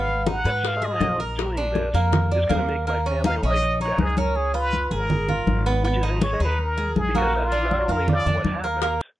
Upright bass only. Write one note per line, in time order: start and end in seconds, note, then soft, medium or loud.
0.00 0.40 G#1 medium
0.44 0.97 G#2 loud
1.00 1.88 A#1 loud
1.94 2.46 F2 loud
2.50 3.37 D#2 medium
3.43 3.95 A#1 loud
3.98 4.85 C#2 medium
4.91 5.43 G#1 loud
5.47 6.34 G#1 medium
6.40 6.92 D#2 medium
6.96 7.83 A#1 medium
7.88 8.23 F2 loud
8.26 8.43 F2 medium
8.44 9.01 D#2 medium